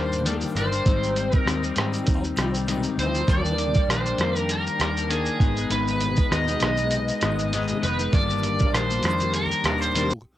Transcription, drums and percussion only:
0.12 shaker
0.26 closed hi-hat, shaker
0.41 shaker
0.56 closed hi-hat, shaker
0.72 shaker
0.86 kick, closed hi-hat, shaker
1.03 shaker
1.16 closed hi-hat, shaker
1.32 kick, shaker
1.47 cross-stick, closed hi-hat, shaker
1.64 shaker
1.76 cross-stick, closed hi-hat, shaker
1.93 shaker
2.07 kick, closed hi-hat, shaker
2.24 shaker
2.37 cross-stick, closed hi-hat, shaker
2.54 shaker
2.68 closed hi-hat, shaker
2.83 shaker
2.99 closed hi-hat, shaker
3.15 shaker
3.28 kick, closed hi-hat, shaker
3.45 shaker
3.58 closed hi-hat, shaker
3.74 kick, shaker
3.90 cross-stick, closed hi-hat, shaker
4.06 shaker
4.18 cross-stick, closed hi-hat, shaker
4.36 shaker
4.49 closed hi-hat, shaker
4.67 shaker
4.80 cross-stick, closed hi-hat, shaker
4.97 shaker
5.11 closed hi-hat, shaker
5.26 shaker
5.40 kick, closed hi-hat, shaker
5.57 shaker
5.70 closed hi-hat, shaker
5.88 shaker
6.00 closed hi-hat, shaker
6.16 kick, shaker
6.32 cross-stick, closed hi-hat, shaker
6.48 shaker
6.60 cross-stick, closed hi-hat, shaker
6.77 shaker
6.91 closed hi-hat, shaker
7.08 shaker
7.21 cross-stick, closed hi-hat, shaker
7.39 shaker
7.53 closed hi-hat, shaker
7.68 shaker
7.83 closed hi-hat, shaker
7.99 shaker
8.13 kick, closed hi-hat, shaker
8.30 shaker
8.43 closed hi-hat, shaker
8.59 kick, shaker
8.74 cross-stick, closed hi-hat, shaker
8.90 shaker
9.03 cross-stick, closed hi-hat, shaker
9.20 shaker
9.34 closed hi-hat, shaker
9.51 shaker
9.64 cross-stick, closed hi-hat, shaker
9.82 shaker
9.95 closed hi-hat, shaker
10.10 shaker

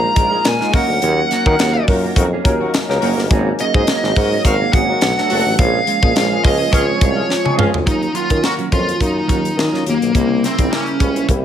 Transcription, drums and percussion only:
0.16 kick, closed hi-hat
0.45 snare, closed hi-hat
0.61 snare
0.73 kick, open hi-hat
1.02 closed hi-hat
1.31 snare, closed hi-hat
1.46 kick
1.59 snare, closed hi-hat
1.88 kick, open hi-hat
2.16 kick, closed hi-hat
2.45 kick, closed hi-hat
2.74 snare, closed hi-hat
2.90 snare
3.02 open hi-hat
3.18 snare
3.31 kick, closed hi-hat
3.59 closed hi-hat
3.74 kick
3.87 snare, closed hi-hat
4.04 snare
4.16 kick, open hi-hat
4.45 kick, closed hi-hat
4.73 kick, closed hi-hat
5.01 snare, closed hi-hat
5.18 snare
5.30 open hi-hat
5.59 kick, closed hi-hat
5.87 closed hi-hat
6.03 kick
6.16 snare, closed hi-hat
6.44 kick, open hi-hat
6.73 kick, closed hi-hat
7.01 kick, closed hi-hat
7.30 snare
7.46 high tom
7.59 mid tom
7.74 floor tom
7.87 kick, closed hi-hat
8.03 closed hi-hat
8.15 closed hi-hat
8.30 kick, closed hi-hat
8.44 snare
8.59 closed hi-hat
8.72 kick, closed hi-hat
8.88 closed hi-hat
9.01 kick, closed hi-hat
9.29 kick, closed hi-hat
9.45 closed hi-hat
9.59 snare
9.74 snare
9.86 closed hi-hat
10.02 closed hi-hat
10.15 kick, closed hi-hat
10.44 snare, closed hi-hat
10.58 kick, closed hi-hat
10.73 snare
10.87 closed hi-hat
11.00 kick, closed hi-hat
11.16 closed hi-hat
11.29 kick, closed hi-hat

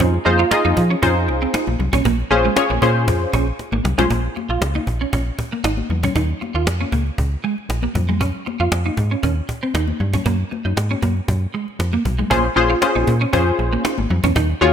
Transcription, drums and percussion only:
0.00 cajon bass
0.14 cajon slap
0.26 cajon slap, high conga
0.40 cajon slap
0.51 cajon slap
0.65 cajon slap, high conga
0.77 cajon bass, muted conga
0.91 cajon slap
1.03 cajon bass
1.16 cajon slap
1.29 cajon slap, muted conga
1.42 cajon slap
1.54 cajon slap
1.67 cajon slap, high conga
1.80 muted conga, low conga
1.93 cajon bass, high conga, low conga
2.05 cajon bass, muted conga
2.19 cajon slap
2.31 cajon slap, high conga
2.45 cajon slap
2.56 cajon slap, muted conga
2.70 cajon slap, high conga
2.82 cajon bass
2.96 cajon slap
3.08 cajon bass, muted conga
3.21 cajon slap
3.33 cajon bass
3.48 cajon slap
3.59 cajon slap, muted conga
3.72 cajon slap, high conga
3.85 cajon slap, muted conga, low conga
3.99 cajon slap, high conga, low conga
4.10 cajon bass, muted conga
4.25 cajon slap
4.36 cajon slap, muted conga, high conga
4.50 cajon slap
4.62 cajon slap
4.75 cajon slap, high conga
4.87 cajon bass, muted conga
5.01 cajon slap
5.13 cajon bass
5.27 cajon slap
5.39 cajon bass, muted conga
5.53 cajon slap
5.64 cajon slap
5.77 cajon slap, high conga
5.90 cajon slap, low conga
6.03 cajon bass, high conga, low conga
6.16 cajon bass
6.30 cajon slap
6.41 cajon slap, muted conga, high conga
6.55 cajon slap
6.67 cajon slap, muted conga
6.80 cajon slap, high conga
6.92 cajon bass, muted conga
7.07 cajon slap
7.18 cajon bass
7.32 cajon slap
7.44 cajon slap
7.58 cajon slap
7.70 cajon slap
7.82 cajon slap, high conga
7.95 cajon bass, low conga
8.09 cajon slap, high conga, low conga
8.20 cajon bass, muted conga
8.35 cajon slap
8.46 cajon slap, muted conga, high conga
8.60 cajon slap
8.72 cajon slap
8.85 cajon slap, high conga
8.97 cajon bass, muted conga
9.11 cajon slap
9.23 cajon bass
9.37 cajon slap
9.49 cajon bass
9.63 cajon slap
9.75 cajon slap
9.88 cajon slap, high conga
10.00 cajon slap, muted conga, low conga
10.13 cajon bass, high conga, low conga
10.26 cajon bass
10.40 cajon slap
10.51 cajon slap, high conga
10.66 cajon slap
10.77 cajon slap, muted conga
10.91 cajon slap, high conga
11.03 cajon bass, muted conga
11.17 cajon slap
11.28 cajon bass, muted conga
11.42 cajon slap
11.54 cajon slap
11.68 cajon slap
11.80 cajon slap
11.93 cajon slap, high conga
12.05 cajon bass, muted conga, low conga
12.19 cajon slap, high conga, low conga
12.31 cajon bass
12.45 cajon slap
12.56 cajon slap, high conga
12.71 cajon slap
12.82 cajon slap, muted conga
12.96 cajon slap, high conga
13.07 cajon bass, muted conga
13.21 cajon slap
13.33 cajon bass, muted conga
13.47 cajon slap
13.59 cajon slap, muted conga
13.73 cajon slap
13.85 cajon slap
13.98 cajon slap, high conga
14.10 muted conga, low conga
14.24 cajon bass, high conga, low conga
14.35 cajon bass, muted conga
14.50 cajon slap
14.61 cajon slap, high conga

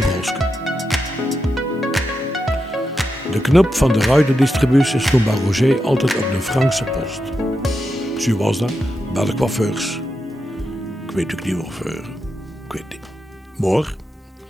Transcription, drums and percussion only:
0.02 closed hi-hat
0.28 closed hi-hat
0.41 kick
0.54 closed hi-hat
0.79 closed hi-hat
0.92 kick, clap
1.06 closed hi-hat
1.31 closed hi-hat
1.44 kick
1.96 kick, clap
2.48 kick
2.99 kick, clap
3.51 kick
4.02 kick, clap
4.55 kick
5.06 kick, clap
6.09 clap
7.65 kick, crash
8.68 snare
8.81 kick

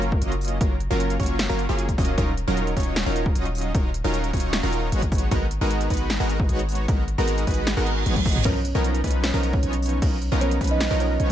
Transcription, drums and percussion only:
0.02 closed hi-hat
0.12 kick
0.22 closed hi-hat
0.32 closed hi-hat
0.41 closed hi-hat, open hi-hat
0.48 closed hi-hat
0.61 kick, closed hi-hat
0.80 closed hi-hat
1.00 closed hi-hat
1.10 closed hi-hat
1.20 kick, closed hi-hat
1.23 closed hi-hat
1.26 closed hi-hat
1.39 snare, closed hi-hat
1.59 closed hi-hat
1.78 closed hi-hat
1.89 kick, closed hi-hat
1.98 kick, closed hi-hat, open hi-hat
2.05 closed hi-hat
2.18 kick, closed hi-hat
2.37 closed hi-hat
2.57 closed hi-hat
2.67 closed hi-hat
2.77 kick, closed hi-hat
2.80 closed hi-hat
2.83 closed hi-hat
2.96 snare, closed hi-hat
3.16 closed hi-hat
3.26 kick
3.35 closed hi-hat
3.45 closed hi-hat
3.55 closed hi-hat, open hi-hat
3.61 closed hi-hat
3.75 kick, closed hi-hat
3.94 closed hi-hat
4.14 closed hi-hat
4.24 closed hi-hat
4.33 kick, closed hi-hat
4.37 closed hi-hat
4.40 closed hi-hat
4.53 snare, closed hi-hat
4.73 closed hi-hat
4.92 closed hi-hat
5.02 kick, closed hi-hat
5.12 kick, closed hi-hat, open hi-hat
5.18 closed hi-hat
5.31 kick, closed hi-hat
5.51 closed hi-hat
5.71 closed hi-hat
5.81 closed hi-hat
5.90 kick, closed hi-hat
5.94 closed hi-hat
5.97 closed hi-hat
6.10 snare, closed hi-hat
6.29 closed hi-hat
6.40 kick
6.49 closed hi-hat
6.59 closed hi-hat
6.69 closed hi-hat, open hi-hat
6.75 closed hi-hat
6.88 kick, closed hi-hat
7.08 closed hi-hat
7.28 closed hi-hat
7.38 closed hi-hat
7.47 kick, closed hi-hat
7.51 closed hi-hat
7.54 closed hi-hat
7.67 snare, closed hi-hat
7.87 closed hi-hat
8.06 closed hi-hat, high tom
8.16 kick, closed hi-hat, high tom
8.26 kick, closed hi-hat, open hi-hat
8.32 closed hi-hat, mid tom
8.45 kick, closed hi-hat, crash
8.65 closed hi-hat
8.84 closed hi-hat
8.95 closed hi-hat
9.04 kick, closed hi-hat
9.07 closed hi-hat
9.11 closed hi-hat
9.24 snare, closed hi-hat, crash
9.43 closed hi-hat
9.53 kick
9.63 closed hi-hat
9.73 closed hi-hat
9.82 closed hi-hat, open hi-hat
9.89 closed hi-hat
10.02 kick, closed hi-hat, crash
10.22 closed hi-hat
10.41 closed hi-hat
10.51 closed hi-hat
10.61 kick, closed hi-hat
10.64 closed hi-hat
10.67 closed hi-hat
10.80 snare, closed hi-hat, crash
11.00 closed hi-hat
11.20 closed hi-hat

